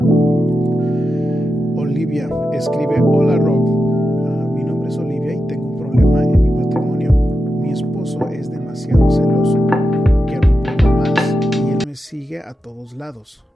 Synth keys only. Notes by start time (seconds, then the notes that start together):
0.01 B2 E3
0.05 A3 D4
0.11 F#4
2.31 B4 E5
2.66 A4 D5
2.89 E4 A4
2.97 B2 E3
3.02 A3 D4
3.07 G4
5.94 B2 E3
5.99 A3 D4
6.04 F#4
8.91 B2 E3
8.96 A3 D4
9.01 G4
10.81 B2 E3 A3
10.85 D4 G4